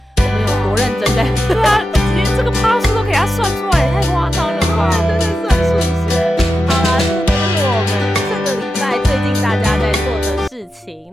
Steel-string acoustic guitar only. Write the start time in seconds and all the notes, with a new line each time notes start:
0.17 G2 D3 G3 B3 D4 G4
0.47 G3 B3 D4 G4
0.77 G3 B3 D4 G4
1.08 G2 D3 G3 B3 D4 G4
1.35 G3 B3 D4 G4
1.66 G3 B3 D4 G4
1.94 G2 D3 G3 B3 D4 G4
2.25 G3 B3 D4 G4
2.53 G3 B3 D4 G4
2.83 G2 D3 G3 B3 D4 G4
3.14 G3 B3 D4 G4
3.43 G3 B3 D4 G4
3.72 C3 E3 G3 D4 E4
4.03 G3 D4 E4
4.33 E3 G3 D4 E4
4.62 C3 E3 G3 D4 E4
4.90 E3 G3 D4 E4
5.19 G3 D4 E4
5.48 E2 B2 E3 G3 B3 E4
5.78 E3 G3 B3 E4
6.08 E3 G3 B3 E4
6.37 E2 B2 E3 G3 B3 E4
6.67 E3 G3 B3 E4
6.99 E3 G3 B3 E4
7.27 G2 D3 G3 B3 D4 G4
7.72 G3 B3 D4 G4
7.87 G3 B3 D4 G4
8.00 G3 B3 D4 G4
8.15 G2 D3 G3 B3 D4 G4
8.60 G3 B3 D4 G4
8.74 G3 B3 D4 G4
8.91 G3 B3 D4 G4
9.05 G2 D3 G3 B3 D4 G4
9.49 G3 B3 D4 G4
9.65 G3 B3 D4 G4
9.80 G3 B3 D4 G4
9.93 G2 D3 G3 B3 D4 G4
10.38 G3 B3 D4 G4